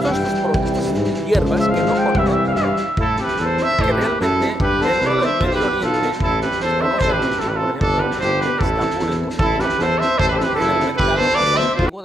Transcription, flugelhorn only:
Already playing: G5
1.59 E5
1.70 F5
1.98 G5
2.18 E5
2.27 C#5
2.32 E5
2.47 F5
2.51 E5 F5
2.57 E5
2.63 F5
2.71 E5
2.99 E4
3.19 G4
3.39 A4
3.59 C5
3.79 A4
3.90 G4
4.22 E4
4.60 G4
4.82 A4
5.01 B4
5.21 C5
5.44 F4
5.51 G4
5.82 F4
6.21 E4
6.42 G4
6.64 A4
6.82 C5
7.03 A4
7.12 G4
7.41 E4
7.47 G4
7.54 F4
7.81 D4
8.04 G4
8.22 G4
8.44 G4
8.63 E4
9.42 E4
9.61 G4
9.81 A4
10.01 C5
10.19 A4
10.31 G4
10.38 A4
10.45 G4
10.60 E4
10.98 G4
11.17 A4
11.39 B4
11.55 C5
11.76 F4

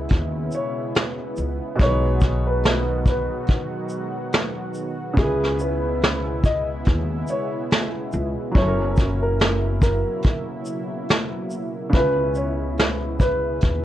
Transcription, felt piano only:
Already playing: C#3 G#3 E4 B4
1.75 B2 G#3
1.81 D#4 B4
5.14 C#3 C#4
5.20 E4 B4
8.52 F#3 C#4
8.58 E4 A4
8.68 A#4
11.89 C#3 C#4
11.96 E4 B4

